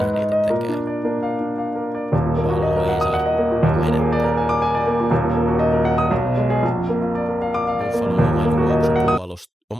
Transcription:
Already playing: G#2 B4
0.14 D#4
0.32 D#5
0.50 A#2 A#4
0.69 D4
0.87 D5
1.04 A#3 D4
1.23 F5
1.40 D4
1.58 F5
1.76 A#4
1.95 D5
2.12 D#1 D#2
2.26 A#2
2.37 A#3
2.50 F#4
2.62 D#5
2.76 A#4
2.89 F#5
3.01 D#6
3.14 F#5
3.26 D#5
3.38 A#3
3.51 A#2
3.62 D#1 D#2
3.76 A#2
3.87 A#3
3.99 G#4
4.12 D5
4.24 A#4
4.37 G#5
4.49 D6
4.62 G#5
4.75 D5
4.87 A#3
5.00 A#2
5.10 D#1 D#2
5.24 A#2
5.36 A#3
5.48 F#4
5.59 D#5
5.72 A#4
5.85 F#5
5.98 D#6
6.11 B1
6.25 B2
6.37 G#3
6.50 G#4
6.63 A#1
6.76 F2
6.89 A#3
7.02 F4
7.15 D5
7.29 A#4
7.42 F5
7.54 D6
7.68 F5
7.80 D5
7.93 A#3
8.06 F2
8.18 D#1 D#2
8.32 A#2
8.45 A#3
8.58 F#4
8.70 D#5
8.83 A#4
8.96 F#5
9.08 D#6

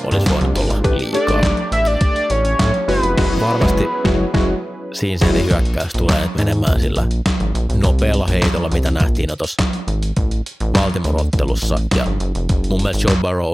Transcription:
Already playing: C3 G3 A#3 D4 F4
0.11 G2, closed hi-hat
0.26 kick, snare, clap, closed hi-hat
0.41 C2, closed hi-hat
0.55 G1, open hi-hat
0.70 G#1, closed hi-hat
0.84 A1 A3 D4 G4 B4, kick, closed hi-hat
0.99 closed hi-hat
1.13 A3 D4 G4 A4 D5, closed hi-hat
1.28 G#1, closed hi-hat
1.43 kick, snare, clap, closed hi-hat
1.57 closed hi-hat
1.72 A1 E5, closed hi-hat
1.86 D5, closed hi-hat
2.01 D5, kick, closed hi-hat
2.16 closed hi-hat
2.30 A1 C#5, closed hi-hat
2.45 closed hi-hat
2.59 A2, kick, snare, clap, closed hi-hat
2.74 closed hi-hat
2.88 F#1 F#3 G#3 C#4 E4 F#4 G#4 B4, open hi-hat
3.03 F1, closed hi-hat
3.17 F#1 G#3 E4 F#4 B4, kick, snare, crash
3.61 F#1 G#3 E4 F#4 C#5, kick, snare
4.04 F#1 G#3 E4 F#4 C#5, kick, snare
4.34 F#1 G#3 E4 F#4 C#5, kick, snare
5.21 F#1 G#3 E4 F#4 C#5, kick, snare, crash
5.51 A#1, kick, closed hi-hat
5.65 closed hi-hat
5.80 closed hi-hat
5.94 A#1, closed hi-hat
6.09 kick, snare, clap, closed hi-hat
6.23 closed hi-hat
6.38 G#2, closed hi-hat
6.52 closed hi-hat
6.67 A#1, kick, closed hi-hat
6.82 closed hi-hat
6.96 A#1, closed hi-hat
7.11 closed hi-hat
7.26 kick, snare, clap, closed hi-hat
7.40 G#1, closed hi-hat
7.55 A#1, closed hi-hat
7.69 B1, closed hi-hat
7.84 C2, kick, closed hi-hat
7.99 closed hi-hat
8.14 closed hi-hat
8.27 A#1, closed hi-hat
8.42 kick, snare, clap, closed hi-hat
8.56 closed hi-hat
8.71 C2, closed hi-hat
8.86 closed hi-hat
9.00 A#1, kick, closed hi-hat
9.15 closed hi-hat
9.29 closed hi-hat
9.44 closed hi-hat
9.59 kick, snare, clap, closed hi-hat
9.73 closed hi-hat
9.87 G#1, closed hi-hat
10.03 closed hi-hat
10.16 A1, kick, closed hi-hat
10.31 closed hi-hat
10.46 closed hi-hat
10.60 A1, closed hi-hat
10.75 kick, snare, clap, closed hi-hat
10.89 closed hi-hat
11.04 D2, closed hi-hat
11.18 closed hi-hat
11.33 A1, kick, closed hi-hat
11.48 closed hi-hat
11.62 A1, closed hi-hat
11.77 closed hi-hat
11.91 kick, snare, clap, closed hi-hat
12.06 G1, closed hi-hat
12.20 F#1, closed hi-hat
12.35 F1, closed hi-hat
12.49 F#1, kick, closed hi-hat
12.64 closed hi-hat
12.79 closed hi-hat
12.93 G#1, closed hi-hat
13.08 kick, snare, clap, closed hi-hat

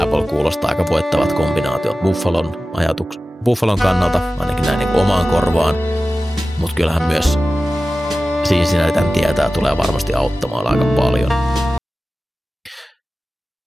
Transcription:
Already playing: A1 D3 F#3 A3 B3 C#4 E4 F#4
0.28 D4
1.15 D3 F#3 E4 C#5
2.01 F#3 B3 D4
3.76 G1 B3 A4 F#5 A5 B5, brush sweep, snare
4.41 B3
4.63 G3 A3 B3, snare, hi-hat pedal
4.67 G4
5.22 A3 F#4
5.51 D2 A3, brush sweep
6.37 snare, hi-hat pedal
6.99 B3
7.24 D2 D3 G#3 C4 D4 F4 G#4 D5 F5 C6, brush sweep, snare
8.10 snare, hi-hat pedal
8.68 muted upright bass stroke, snare
8.97 G1 D3 G3 B3 F4 G4 F5 B5, brush sweep
9.83 snare, hi-hat pedal
10.42 muted upright bass stroke
10.69 C2 A#2 D#3 A3 D4 F4 F5 A#5, brush sweep
11.30 A#3
11.55 snare, hi-hat pedal

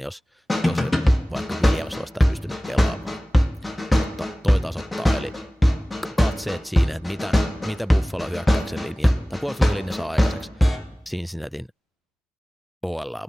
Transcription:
0.50 snare
0.64 high tom
0.78 mid tom
0.92 floor tom
1.06 kick, snare
1.35 snare
1.49 snare
1.63 kick, snare, hi-hat pedal
1.92 snare
2.21 kick, snare
2.49 snare
2.64 snare
2.78 kick, snare, hi-hat pedal
3.06 snare
3.35 kick, snare
3.64 snare
3.78 snare
3.92 kick, snare, hi-hat pedal
4.20 snare
4.48 kick, snare
4.77 snare
4.91 snare
5.05 kick, snare, hi-hat pedal
5.34 snare
5.62 kick, snare
5.90 snare
6.05 snare
6.18 kick, snare, hi-hat pedal
6.47 snare
6.75 kick, snare
7.04 snare
7.19 snare
7.33 kick, snare, hi-hat pedal
7.62 snare
7.90 kick, snare
8.19 snare
8.33 snare
8.47 kick, snare, hi-hat pedal
8.76 snare
9.04 kick, snare
9.33 snare
9.48 snare
9.61 kick, snare, hi-hat pedal
9.90 snare
10.18 kick, snare
10.61 kick, crash

